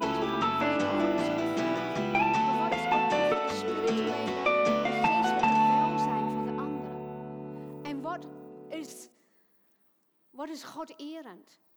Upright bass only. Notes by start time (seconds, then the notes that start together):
0.03 C#2
0.41 F#1
0.80 G1
1.19 A1
1.57 B1
1.96 C#2
2.34 D2
2.72 E2
3.11 F#2
3.31 muted upright bass stroke
3.50 G2
3.89 A2
4.27 F#2
4.66 D2
5.04 A1
5.43 D2